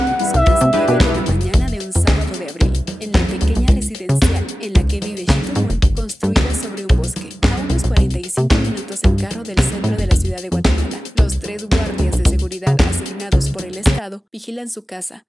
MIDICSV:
0, 0, Header, 1, 6, 480
1, 0, Start_track
1, 0, Tempo, 535714
1, 1377, Time_signature, 4, 2, 24, 8
1, 12536, End_track
2, 0, Start_track
2, 0, Title_t, "Analog synth lead"
2, 0, Program_c, 0, 81
2, 0, Note_on_c, 0, 78, 116
2, 308, Note_off_c, 0, 78, 0
2, 319, Note_on_c, 0, 76, 90
2, 996, Note_off_c, 0, 76, 0
2, 12536, End_track
3, 0, Start_track
3, 0, Title_t, "Analog polysynth"
3, 0, Program_c, 1, 90
3, 652, Note_on_c, 1, 62, 76
3, 657, Note_on_c, 1, 64, 70
3, 657, Note_on_c, 1, 67, 65
3, 660, Note_on_c, 1, 71, 81
3, 1023, Note_off_c, 1, 62, 0
3, 1026, Note_off_c, 1, 64, 0
3, 1026, Note_off_c, 1, 67, 0
3, 1027, Note_off_c, 1, 71, 0
3, 12536, End_track
4, 0, Start_track
4, 0, Title_t, "Analog polysynth"
4, 0, Program_c, 2, 90
4, 170, Note_on_c, 2, 55, 90
4, 172, Note_on_c, 2, 64, 83
4, 173, Note_on_c, 2, 71, 95
4, 281, Note_off_c, 2, 55, 0
4, 283, Note_off_c, 2, 64, 0
4, 283, Note_off_c, 2, 71, 0
4, 414, Note_on_c, 2, 55, 84
4, 414, Note_on_c, 2, 71, 91
4, 415, Note_on_c, 2, 64, 86
4, 523, Note_off_c, 2, 55, 0
4, 524, Note_off_c, 2, 64, 0
4, 524, Note_off_c, 2, 71, 0
4, 652, Note_on_c, 2, 55, 95
4, 654, Note_on_c, 2, 71, 94
4, 655, Note_on_c, 2, 64, 92
4, 763, Note_off_c, 2, 55, 0
4, 764, Note_off_c, 2, 64, 0
4, 764, Note_off_c, 2, 71, 0
4, 782, Note_on_c, 2, 55, 88
4, 782, Note_on_c, 2, 71, 106
4, 783, Note_on_c, 2, 64, 90
4, 1119, Note_off_c, 2, 55, 0
4, 1119, Note_off_c, 2, 64, 0
4, 1119, Note_off_c, 2, 71, 0
4, 12536, End_track
5, 0, Start_track
5, 0, Title_t, "Analog synth bass"
5, 0, Program_c, 3, 38
5, 0, Note_on_c, 3, 48, 104
5, 117, Note_off_c, 3, 48, 0
5, 305, Note_on_c, 3, 36, 97
5, 389, Note_off_c, 3, 36, 0
5, 420, Note_on_c, 3, 48, 51
5, 470, Note_off_c, 3, 48, 0
5, 548, Note_on_c, 3, 48, 105
5, 631, Note_off_c, 3, 48, 0
5, 789, Note_on_c, 3, 47, 95
5, 898, Note_on_c, 3, 35, 104
5, 911, Note_off_c, 3, 47, 0
5, 1077, Note_off_c, 3, 35, 0
5, 1147, Note_on_c, 3, 30, 97
5, 1323, Note_off_c, 3, 30, 0
5, 1379, Note_on_c, 3, 29, 109
5, 1558, Note_off_c, 3, 29, 0
5, 1750, Note_on_c, 3, 41, 89
5, 1832, Note_off_c, 3, 41, 0
5, 1858, Note_on_c, 3, 38, 86
5, 2037, Note_off_c, 3, 38, 0
5, 2339, Note_on_c, 3, 36, 96
5, 2518, Note_off_c, 3, 36, 0
5, 2815, Note_on_c, 3, 41, 101
5, 2911, Note_off_c, 3, 41, 0
5, 3061, Note_on_c, 3, 38, 92
5, 3155, Note_off_c, 3, 38, 0
5, 3190, Note_on_c, 3, 35, 91
5, 3273, Note_off_c, 3, 35, 0
5, 3297, Note_on_c, 3, 37, 102
5, 3477, Note_off_c, 3, 37, 0
5, 3665, Note_on_c, 3, 49, 97
5, 3749, Note_off_c, 3, 49, 0
5, 3779, Note_on_c, 3, 41, 86
5, 3958, Note_off_c, 3, 41, 0
5, 4263, Note_on_c, 3, 37, 90
5, 4441, Note_off_c, 3, 37, 0
5, 4738, Note_on_c, 3, 49, 102
5, 4833, Note_off_c, 3, 49, 0
5, 4980, Note_on_c, 3, 44, 94
5, 5075, Note_off_c, 3, 44, 0
5, 5103, Note_on_c, 3, 29, 84
5, 5188, Note_off_c, 3, 29, 0
5, 5220, Note_on_c, 3, 31, 109
5, 5399, Note_off_c, 3, 31, 0
5, 5581, Note_on_c, 3, 43, 96
5, 5667, Note_off_c, 3, 43, 0
5, 5699, Note_on_c, 3, 38, 97
5, 5878, Note_off_c, 3, 38, 0
5, 6180, Note_on_c, 3, 35, 90
5, 6359, Note_off_c, 3, 35, 0
5, 6657, Note_on_c, 3, 43, 90
5, 6752, Note_off_c, 3, 43, 0
5, 6895, Note_on_c, 3, 36, 90
5, 6991, Note_off_c, 3, 36, 0
5, 7024, Note_on_c, 3, 35, 82
5, 7109, Note_off_c, 3, 35, 0
5, 7137, Note_on_c, 3, 36, 107
5, 7317, Note_off_c, 3, 36, 0
5, 7501, Note_on_c, 3, 48, 93
5, 7587, Note_off_c, 3, 48, 0
5, 7620, Note_on_c, 3, 45, 93
5, 7799, Note_off_c, 3, 45, 0
5, 8101, Note_on_c, 3, 43, 93
5, 8280, Note_off_c, 3, 43, 0
5, 8580, Note_on_c, 3, 48, 96
5, 8674, Note_off_c, 3, 48, 0
5, 8814, Note_on_c, 3, 45, 81
5, 8910, Note_off_c, 3, 45, 0
5, 8941, Note_on_c, 3, 30, 81
5, 9027, Note_off_c, 3, 30, 0
5, 9059, Note_on_c, 3, 29, 113
5, 9238, Note_off_c, 3, 29, 0
5, 9420, Note_on_c, 3, 41, 92
5, 9506, Note_off_c, 3, 41, 0
5, 9538, Note_on_c, 3, 38, 94
5, 9718, Note_off_c, 3, 38, 0
5, 10019, Note_on_c, 3, 36, 100
5, 10198, Note_off_c, 3, 36, 0
5, 10498, Note_on_c, 3, 41, 95
5, 10593, Note_off_c, 3, 41, 0
5, 10741, Note_on_c, 3, 38, 84
5, 10835, Note_off_c, 3, 38, 0
5, 10864, Note_on_c, 3, 35, 92
5, 10949, Note_off_c, 3, 35, 0
5, 10980, Note_on_c, 3, 37, 102
5, 11159, Note_off_c, 3, 37, 0
5, 11348, Note_on_c, 3, 49, 100
5, 11431, Note_off_c, 3, 49, 0
5, 11458, Note_on_c, 3, 41, 91
5, 11638, Note_off_c, 3, 41, 0
5, 11938, Note_on_c, 3, 37, 89
5, 12118, Note_off_c, 3, 37, 0
5, 12417, Note_on_c, 3, 49, 100
5, 12513, Note_off_c, 3, 49, 0
5, 12536, End_track
6, 0, Start_track
6, 0, Title_t, "Drums"
6, 62, Note_on_c, 9, 42, 59
6, 152, Note_off_c, 9, 42, 0
6, 174, Note_on_c, 9, 42, 71
6, 264, Note_off_c, 9, 42, 0
6, 306, Note_on_c, 9, 42, 58
6, 396, Note_off_c, 9, 42, 0
6, 413, Note_on_c, 9, 42, 89
6, 416, Note_on_c, 9, 62, 61
6, 419, Note_on_c, 9, 36, 113
6, 502, Note_off_c, 9, 42, 0
6, 505, Note_off_c, 9, 62, 0
6, 508, Note_off_c, 9, 36, 0
6, 543, Note_on_c, 9, 42, 58
6, 633, Note_off_c, 9, 42, 0
6, 652, Note_on_c, 9, 42, 76
6, 659, Note_on_c, 9, 62, 55
6, 742, Note_off_c, 9, 42, 0
6, 749, Note_off_c, 9, 62, 0
6, 785, Note_on_c, 9, 42, 48
6, 875, Note_off_c, 9, 42, 0
6, 894, Note_on_c, 9, 63, 80
6, 897, Note_on_c, 9, 36, 111
6, 905, Note_on_c, 9, 38, 117
6, 914, Note_on_c, 9, 39, 102
6, 984, Note_off_c, 9, 63, 0
6, 986, Note_off_c, 9, 36, 0
6, 994, Note_off_c, 9, 38, 0
6, 1004, Note_off_c, 9, 39, 0
6, 1025, Note_on_c, 9, 42, 50
6, 1025, Note_on_c, 9, 63, 74
6, 1115, Note_off_c, 9, 42, 0
6, 1115, Note_off_c, 9, 63, 0
6, 1130, Note_on_c, 9, 42, 79
6, 1220, Note_off_c, 9, 42, 0
6, 1261, Note_on_c, 9, 42, 52
6, 1351, Note_off_c, 9, 42, 0
6, 1377, Note_on_c, 9, 36, 104
6, 1377, Note_on_c, 9, 42, 91
6, 1377, Note_on_c, 9, 62, 26
6, 1466, Note_off_c, 9, 36, 0
6, 1466, Note_off_c, 9, 42, 0
6, 1466, Note_off_c, 9, 62, 0
6, 1502, Note_on_c, 9, 42, 55
6, 1592, Note_off_c, 9, 42, 0
6, 1615, Note_on_c, 9, 42, 76
6, 1705, Note_off_c, 9, 42, 0
6, 1745, Note_on_c, 9, 42, 47
6, 1834, Note_off_c, 9, 42, 0
6, 1857, Note_on_c, 9, 36, 110
6, 1857, Note_on_c, 9, 38, 95
6, 1859, Note_on_c, 9, 63, 69
6, 1867, Note_on_c, 9, 39, 80
6, 1946, Note_off_c, 9, 36, 0
6, 1947, Note_off_c, 9, 38, 0
6, 1949, Note_off_c, 9, 63, 0
6, 1956, Note_off_c, 9, 39, 0
6, 1981, Note_on_c, 9, 42, 52
6, 2071, Note_off_c, 9, 42, 0
6, 2095, Note_on_c, 9, 42, 67
6, 2185, Note_off_c, 9, 42, 0
6, 2224, Note_on_c, 9, 42, 55
6, 2314, Note_off_c, 9, 42, 0
6, 2333, Note_on_c, 9, 42, 71
6, 2337, Note_on_c, 9, 62, 58
6, 2338, Note_on_c, 9, 36, 112
6, 2422, Note_off_c, 9, 42, 0
6, 2426, Note_off_c, 9, 62, 0
6, 2427, Note_off_c, 9, 36, 0
6, 2460, Note_on_c, 9, 42, 59
6, 2550, Note_off_c, 9, 42, 0
6, 2574, Note_on_c, 9, 42, 72
6, 2577, Note_on_c, 9, 62, 51
6, 2664, Note_off_c, 9, 42, 0
6, 2667, Note_off_c, 9, 62, 0
6, 2704, Note_on_c, 9, 42, 47
6, 2793, Note_off_c, 9, 42, 0
6, 2810, Note_on_c, 9, 63, 70
6, 2816, Note_on_c, 9, 36, 114
6, 2823, Note_on_c, 9, 38, 110
6, 2833, Note_on_c, 9, 39, 94
6, 2900, Note_off_c, 9, 63, 0
6, 2905, Note_off_c, 9, 36, 0
6, 2913, Note_off_c, 9, 38, 0
6, 2922, Note_off_c, 9, 39, 0
6, 2941, Note_on_c, 9, 63, 67
6, 2943, Note_on_c, 9, 42, 44
6, 3031, Note_off_c, 9, 63, 0
6, 3033, Note_off_c, 9, 42, 0
6, 3053, Note_on_c, 9, 42, 74
6, 3143, Note_off_c, 9, 42, 0
6, 3183, Note_on_c, 9, 42, 45
6, 3272, Note_off_c, 9, 42, 0
6, 3295, Note_on_c, 9, 62, 27
6, 3296, Note_on_c, 9, 42, 88
6, 3298, Note_on_c, 9, 36, 102
6, 3384, Note_off_c, 9, 62, 0
6, 3385, Note_off_c, 9, 42, 0
6, 3387, Note_off_c, 9, 36, 0
6, 3421, Note_on_c, 9, 42, 52
6, 3510, Note_off_c, 9, 42, 0
6, 3536, Note_on_c, 9, 42, 72
6, 3626, Note_off_c, 9, 42, 0
6, 3667, Note_on_c, 9, 42, 51
6, 3757, Note_off_c, 9, 42, 0
6, 3778, Note_on_c, 9, 36, 107
6, 3778, Note_on_c, 9, 63, 72
6, 3781, Note_on_c, 9, 38, 99
6, 3791, Note_on_c, 9, 39, 78
6, 3867, Note_off_c, 9, 63, 0
6, 3868, Note_off_c, 9, 36, 0
6, 3871, Note_off_c, 9, 38, 0
6, 3880, Note_off_c, 9, 39, 0
6, 3905, Note_on_c, 9, 42, 52
6, 3995, Note_off_c, 9, 42, 0
6, 4019, Note_on_c, 9, 42, 67
6, 4109, Note_off_c, 9, 42, 0
6, 4148, Note_on_c, 9, 42, 55
6, 4237, Note_off_c, 9, 42, 0
6, 4254, Note_on_c, 9, 62, 56
6, 4258, Note_on_c, 9, 42, 79
6, 4260, Note_on_c, 9, 36, 113
6, 4344, Note_off_c, 9, 62, 0
6, 4347, Note_off_c, 9, 42, 0
6, 4350, Note_off_c, 9, 36, 0
6, 4385, Note_on_c, 9, 42, 53
6, 4475, Note_off_c, 9, 42, 0
6, 4496, Note_on_c, 9, 62, 47
6, 4498, Note_on_c, 9, 42, 74
6, 4585, Note_off_c, 9, 62, 0
6, 4587, Note_off_c, 9, 42, 0
6, 4630, Note_on_c, 9, 42, 46
6, 4720, Note_off_c, 9, 42, 0
6, 4727, Note_on_c, 9, 63, 76
6, 4738, Note_on_c, 9, 36, 107
6, 4749, Note_on_c, 9, 38, 114
6, 4759, Note_on_c, 9, 39, 93
6, 4816, Note_off_c, 9, 63, 0
6, 4828, Note_off_c, 9, 36, 0
6, 4839, Note_off_c, 9, 38, 0
6, 4848, Note_off_c, 9, 39, 0
6, 4858, Note_on_c, 9, 63, 69
6, 4870, Note_on_c, 9, 42, 48
6, 4947, Note_off_c, 9, 63, 0
6, 4960, Note_off_c, 9, 42, 0
6, 4976, Note_on_c, 9, 42, 78
6, 5066, Note_off_c, 9, 42, 0
6, 5107, Note_on_c, 9, 42, 42
6, 5196, Note_off_c, 9, 42, 0
6, 5218, Note_on_c, 9, 36, 120
6, 5218, Note_on_c, 9, 42, 93
6, 5308, Note_off_c, 9, 36, 0
6, 5308, Note_off_c, 9, 42, 0
6, 5346, Note_on_c, 9, 42, 56
6, 5436, Note_off_c, 9, 42, 0
6, 5459, Note_on_c, 9, 42, 69
6, 5549, Note_off_c, 9, 42, 0
6, 5590, Note_on_c, 9, 42, 48
6, 5680, Note_off_c, 9, 42, 0
6, 5696, Note_on_c, 9, 63, 72
6, 5698, Note_on_c, 9, 36, 112
6, 5701, Note_on_c, 9, 38, 107
6, 5711, Note_on_c, 9, 39, 84
6, 5785, Note_off_c, 9, 63, 0
6, 5788, Note_off_c, 9, 36, 0
6, 5791, Note_off_c, 9, 38, 0
6, 5800, Note_off_c, 9, 39, 0
6, 5824, Note_on_c, 9, 42, 58
6, 5914, Note_off_c, 9, 42, 0
6, 5937, Note_on_c, 9, 42, 62
6, 6026, Note_off_c, 9, 42, 0
6, 6067, Note_on_c, 9, 42, 52
6, 6156, Note_off_c, 9, 42, 0
6, 6175, Note_on_c, 9, 42, 77
6, 6176, Note_on_c, 9, 62, 55
6, 6179, Note_on_c, 9, 36, 103
6, 6265, Note_off_c, 9, 42, 0
6, 6265, Note_off_c, 9, 62, 0
6, 6268, Note_off_c, 9, 36, 0
6, 6304, Note_on_c, 9, 42, 60
6, 6394, Note_off_c, 9, 42, 0
6, 6416, Note_on_c, 9, 42, 70
6, 6417, Note_on_c, 9, 62, 51
6, 6505, Note_off_c, 9, 42, 0
6, 6507, Note_off_c, 9, 62, 0
6, 6546, Note_on_c, 9, 42, 46
6, 6636, Note_off_c, 9, 42, 0
6, 6652, Note_on_c, 9, 63, 74
6, 6656, Note_on_c, 9, 36, 108
6, 6668, Note_on_c, 9, 38, 112
6, 6677, Note_on_c, 9, 39, 96
6, 6741, Note_off_c, 9, 63, 0
6, 6746, Note_off_c, 9, 36, 0
6, 6757, Note_off_c, 9, 38, 0
6, 6766, Note_off_c, 9, 39, 0
6, 6780, Note_on_c, 9, 63, 69
6, 6786, Note_on_c, 9, 42, 46
6, 6870, Note_off_c, 9, 63, 0
6, 6876, Note_off_c, 9, 42, 0
6, 6895, Note_on_c, 9, 42, 76
6, 6985, Note_off_c, 9, 42, 0
6, 7024, Note_on_c, 9, 42, 49
6, 7114, Note_off_c, 9, 42, 0
6, 7134, Note_on_c, 9, 62, 27
6, 7137, Note_on_c, 9, 36, 113
6, 7137, Note_on_c, 9, 42, 83
6, 7224, Note_off_c, 9, 62, 0
6, 7226, Note_off_c, 9, 42, 0
6, 7227, Note_off_c, 9, 36, 0
6, 7261, Note_on_c, 9, 42, 52
6, 7351, Note_off_c, 9, 42, 0
6, 7378, Note_on_c, 9, 42, 74
6, 7468, Note_off_c, 9, 42, 0
6, 7509, Note_on_c, 9, 42, 44
6, 7599, Note_off_c, 9, 42, 0
6, 7616, Note_on_c, 9, 63, 71
6, 7619, Note_on_c, 9, 36, 113
6, 7623, Note_on_c, 9, 38, 107
6, 7632, Note_on_c, 9, 39, 83
6, 7705, Note_off_c, 9, 63, 0
6, 7709, Note_off_c, 9, 36, 0
6, 7713, Note_off_c, 9, 38, 0
6, 7722, Note_off_c, 9, 39, 0
6, 7747, Note_on_c, 9, 42, 55
6, 7836, Note_off_c, 9, 42, 0
6, 7860, Note_on_c, 9, 42, 66
6, 7949, Note_off_c, 9, 42, 0
6, 7991, Note_on_c, 9, 42, 55
6, 8080, Note_off_c, 9, 42, 0
6, 8099, Note_on_c, 9, 62, 54
6, 8100, Note_on_c, 9, 42, 73
6, 8101, Note_on_c, 9, 36, 106
6, 8188, Note_off_c, 9, 62, 0
6, 8190, Note_off_c, 9, 42, 0
6, 8191, Note_off_c, 9, 36, 0
6, 8227, Note_on_c, 9, 42, 60
6, 8316, Note_off_c, 9, 42, 0
6, 8339, Note_on_c, 9, 42, 72
6, 8342, Note_on_c, 9, 62, 50
6, 8428, Note_off_c, 9, 42, 0
6, 8431, Note_off_c, 9, 62, 0
6, 8467, Note_on_c, 9, 42, 47
6, 8556, Note_off_c, 9, 42, 0
6, 8572, Note_on_c, 9, 63, 71
6, 8578, Note_on_c, 9, 36, 106
6, 8589, Note_on_c, 9, 38, 114
6, 8598, Note_on_c, 9, 39, 93
6, 8661, Note_off_c, 9, 63, 0
6, 8668, Note_off_c, 9, 36, 0
6, 8679, Note_off_c, 9, 38, 0
6, 8688, Note_off_c, 9, 39, 0
6, 8705, Note_on_c, 9, 63, 68
6, 8708, Note_on_c, 9, 42, 46
6, 8794, Note_off_c, 9, 63, 0
6, 8797, Note_off_c, 9, 42, 0
6, 8816, Note_on_c, 9, 42, 75
6, 8906, Note_off_c, 9, 42, 0
6, 8946, Note_on_c, 9, 42, 46
6, 9036, Note_off_c, 9, 42, 0
6, 9057, Note_on_c, 9, 62, 26
6, 9059, Note_on_c, 9, 36, 116
6, 9059, Note_on_c, 9, 42, 95
6, 9146, Note_off_c, 9, 62, 0
6, 9148, Note_off_c, 9, 36, 0
6, 9149, Note_off_c, 9, 42, 0
6, 9183, Note_on_c, 9, 42, 52
6, 9272, Note_off_c, 9, 42, 0
6, 9297, Note_on_c, 9, 42, 69
6, 9387, Note_off_c, 9, 42, 0
6, 9425, Note_on_c, 9, 42, 48
6, 9514, Note_off_c, 9, 42, 0
6, 9537, Note_on_c, 9, 63, 66
6, 9538, Note_on_c, 9, 36, 107
6, 9540, Note_on_c, 9, 38, 110
6, 9550, Note_on_c, 9, 39, 78
6, 9626, Note_off_c, 9, 63, 0
6, 9628, Note_off_c, 9, 36, 0
6, 9630, Note_off_c, 9, 38, 0
6, 9639, Note_off_c, 9, 39, 0
6, 9659, Note_on_c, 9, 42, 57
6, 9749, Note_off_c, 9, 42, 0
6, 9777, Note_on_c, 9, 42, 67
6, 9866, Note_off_c, 9, 42, 0
6, 9903, Note_on_c, 9, 42, 55
6, 9992, Note_off_c, 9, 42, 0
6, 10011, Note_on_c, 9, 42, 77
6, 10018, Note_on_c, 9, 36, 104
6, 10020, Note_on_c, 9, 62, 56
6, 10100, Note_off_c, 9, 42, 0
6, 10108, Note_off_c, 9, 36, 0
6, 10110, Note_off_c, 9, 62, 0
6, 10142, Note_on_c, 9, 42, 60
6, 10231, Note_off_c, 9, 42, 0
6, 10251, Note_on_c, 9, 42, 65
6, 10260, Note_on_c, 9, 62, 49
6, 10340, Note_off_c, 9, 42, 0
6, 10349, Note_off_c, 9, 62, 0
6, 10381, Note_on_c, 9, 42, 50
6, 10471, Note_off_c, 9, 42, 0
6, 10494, Note_on_c, 9, 63, 76
6, 10496, Note_on_c, 9, 36, 112
6, 10504, Note_on_c, 9, 38, 112
6, 10514, Note_on_c, 9, 39, 92
6, 10583, Note_off_c, 9, 63, 0
6, 10586, Note_off_c, 9, 36, 0
6, 10594, Note_off_c, 9, 38, 0
6, 10603, Note_off_c, 9, 39, 0
6, 10623, Note_on_c, 9, 42, 43
6, 10625, Note_on_c, 9, 63, 71
6, 10713, Note_off_c, 9, 42, 0
6, 10714, Note_off_c, 9, 63, 0
6, 10736, Note_on_c, 9, 42, 68
6, 10826, Note_off_c, 9, 42, 0
6, 10865, Note_on_c, 9, 42, 45
6, 10955, Note_off_c, 9, 42, 0
6, 10977, Note_on_c, 9, 42, 86
6, 10978, Note_on_c, 9, 36, 106
6, 10978, Note_on_c, 9, 62, 27
6, 11066, Note_off_c, 9, 42, 0
6, 11067, Note_off_c, 9, 36, 0
6, 11068, Note_off_c, 9, 62, 0
6, 11102, Note_on_c, 9, 42, 54
6, 11191, Note_off_c, 9, 42, 0
6, 11216, Note_on_c, 9, 42, 68
6, 11306, Note_off_c, 9, 42, 0
6, 11349, Note_on_c, 9, 42, 48
6, 11439, Note_off_c, 9, 42, 0
6, 11459, Note_on_c, 9, 36, 116
6, 11462, Note_on_c, 9, 63, 70
6, 11464, Note_on_c, 9, 38, 106
6, 11473, Note_on_c, 9, 39, 87
6, 11549, Note_off_c, 9, 36, 0
6, 11552, Note_off_c, 9, 63, 0
6, 11554, Note_off_c, 9, 38, 0
6, 11563, Note_off_c, 9, 39, 0
6, 11586, Note_on_c, 9, 42, 51
6, 11675, Note_off_c, 9, 42, 0
6, 11700, Note_on_c, 9, 42, 68
6, 11789, Note_off_c, 9, 42, 0
6, 11825, Note_on_c, 9, 42, 53
6, 11915, Note_off_c, 9, 42, 0
6, 11932, Note_on_c, 9, 42, 81
6, 11938, Note_on_c, 9, 36, 95
6, 11941, Note_on_c, 9, 62, 55
6, 12021, Note_off_c, 9, 42, 0
6, 12028, Note_off_c, 9, 36, 0
6, 12031, Note_off_c, 9, 62, 0
6, 12062, Note_on_c, 9, 42, 59
6, 12152, Note_off_c, 9, 42, 0
6, 12173, Note_on_c, 9, 42, 66
6, 12179, Note_on_c, 9, 62, 46
6, 12262, Note_off_c, 9, 42, 0
6, 12269, Note_off_c, 9, 62, 0
6, 12303, Note_on_c, 9, 42, 47
6, 12392, Note_off_c, 9, 42, 0
6, 12415, Note_on_c, 9, 63, 68
6, 12417, Note_on_c, 9, 36, 110
6, 12428, Note_on_c, 9, 38, 118
6, 12437, Note_on_c, 9, 39, 94
6, 12505, Note_off_c, 9, 63, 0
6, 12506, Note_off_c, 9, 36, 0
6, 12517, Note_off_c, 9, 38, 0
6, 12526, Note_off_c, 9, 39, 0
6, 12536, End_track
0, 0, End_of_file